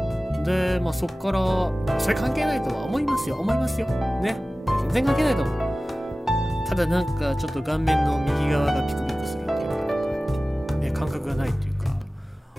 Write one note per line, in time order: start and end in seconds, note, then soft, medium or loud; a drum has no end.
0.00 0.20 A1 medium
0.00 0.30 F#3 medium
0.00 0.30 B3 medium
0.00 0.29 E4 medium
0.00 0.29 A4 medium
0.00 0.29 C#5 medium
0.00 1.44 E5 medium
0.10 cajon bass medium
0.26 1.45 E3 medium
0.26 1.45 C4 medium
0.26 1.45 G4 medium
0.26 cajon slap soft
0.30 0.60 D2 medium
0.68 1.00 B1 medium
0.68 cajon bass medium
0.68 cajon slap soft
1.09 cajon slap medium
1.31 1.45 B1 medium
1.47 1.88 G#1 medium
1.47 1.82 E3 medium
1.47 1.83 A3 medium
1.47 1.83 D4 medium
1.47 1.83 G4 medium
1.47 1.84 C5 medium
1.47 cajon bass medium
1.87 3.25 A1 loud
1.87 3.26 E3 medium
1.87 3.05 E3 medium
1.87 3.27 A3 medium
1.87 3.05 D4 medium
1.87 3.27 D4 medium
1.87 3.27 G4 medium
1.87 3.05 A4 medium
1.87 3.28 C5 loud
1.87 2.42 E5 medium
1.87 cajon bass loud
2.26 cajon bass medium
2.41 2.90 G5 medium
2.69 cajon slap loud
2.92 cajon slap soft
3.08 3.49 C6 medium
3.08 cajon slap soft
3.30 cajon bass medium
3.46 3.80 D2 medium
3.46 4.65 F#3 medium
3.46 4.65 B3 medium
3.46 4.65 C4 medium
3.46 4.03 E5 medium
3.46 cajon slap soft
3.88 4.20 B1 medium
3.88 4.57 F#3 medium
3.88 4.58 B3 medium
3.88 4.58 E4 medium
3.88 4.58 A4 medium
3.88 4.59 D5 medium
3.88 cajon bass medium
3.88 cajon slap soft
4.01 4.51 G5 medium
4.29 cajon slap loud
4.67 4.99 G#1 medium
4.67 5.02 F#3 medium
4.67 5.02 B3 medium
4.67 5.03 E4 medium
4.67 5.03 A4 medium
4.67 5.04 D5 medium
4.67 4.77 C6 medium
4.67 cajon bass medium
4.90 cajon bass medium
5.06 5.71 A1 loud
5.06 6.25 E3 medium
5.06 6.47 B3 medium
5.06 6.25 C#4 medium
5.06 6.47 E4 medium
5.06 6.46 F#4 medium
5.06 6.25 G4 medium
5.06 6.47 A4 medium
5.06 5.15 B4 medium
5.06 5.62 C#5 medium
5.06 cajon bass loud
5.16 6.51 C#5 medium
5.46 cajon bass medium
5.60 6.29 E5 medium
5.89 cajon slap medium
6.11 muted fingered electric bass stroke soft
6.11 cajon slap soft
6.26 6.60 A1 medium
6.26 7.83 A5 loud
6.26 cajon slap soft
6.50 cajon bass medium
6.64 7.85 C3 medium
6.64 7.85 B3 medium
6.64 7.85 E4 medium
6.64 cajon slap soft
6.69 7.00 A1 medium
7.08 7.40 G1 medium
7.08 cajon bass medium
7.08 cajon slap soft
7.48 cajon slap loud
7.71 7.88 G1 medium
7.87 8.19 C#2 medium
7.87 8.22 E3 medium
7.87 8.23 A3 medium
7.87 8.23 D4 medium
7.87 8.23 G4 medium
7.87 8.24 C5 medium
7.87 8.70 G5 loud
7.87 cajon bass medium
8.27 9.84 D2 loud
8.27 9.32 E3 medium
8.27 9.32 A3 medium
8.27 9.33 D4 medium
8.27 9.33 G4 medium
8.27 9.33 B4 loud
8.27 cajon bass loud
8.66 9.44 F#5 medium
8.66 cajon bass medium
9.09 cajon slap loud
9.31 cajon slap soft
9.47 9.66 E3 medium
9.47 9.66 A3 medium
9.47 9.66 D4 medium
9.47 9.67 G4 medium
9.47 9.67 C5 medium
9.47 9.85 E5 medium
9.47 cajon slap soft
9.68 11.05 E3 medium
9.68 11.05 A3 medium
9.68 11.06 D4 medium
9.68 11.06 G4 medium
9.68 11.06 A4 medium
9.68 cajon bass medium
9.85 11.04 D5 medium
9.85 cajon slap soft
10.11 muted fingered electric bass stroke soft
10.28 10.60 C2 medium
10.28 cajon bass medium
10.28 cajon slap soft
10.69 11.00 D2 medium
10.69 cajon slap loud
11.07 cajon bass medium
11.30 11.45 F#1 medium
11.30 cajon bass medium
11.47 12.02 G1 loud
11.47 cajon bass loud
11.86 cajon bass loud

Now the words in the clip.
でまあそっから、まあ、それ関係ないとは思いますよ思いますよ。ね。全然関係ないと思う。ただなんかちょっと顔面の右側がピクピクするっていうかなんかね感覚がないっていうか